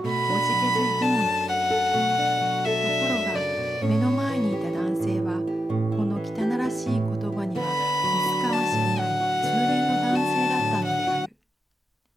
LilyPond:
<<
  \new Staff \with { instrumentName = "Violin" } { \time 4/4 \key d \major \tempo 4 = 64 b''4 a''8 fis''4~ fis''16 e''8. d''8 | cis''4 r2. | b''4 a''8 fis''4~ fis''16 a''8. fis''8 | }
  \new Staff \with { instrumentName = "Nylon-string guitar" } { \time 4/4 \key d \major << { <a fis'>16 d'8 a'16 d'8. a'16 a16 d'8 a'16 d'4 | cis'16 e'8 g'16 e'8. g'16 cis'16 e'8 g'16 e'8. g'16 | b16 d'8 fis'16 d'8. fis'16 b16 d'8 fis'16 d'8. fis'16 | } \\ { b,8 fis8. fis,8. b,8 fis8. fis,16 cis16 b,16 | a,8 e8. a,8. a,8 e8. a,8. | d8 fis8. a,8. d8 fis8. a,8. | } >> }
>>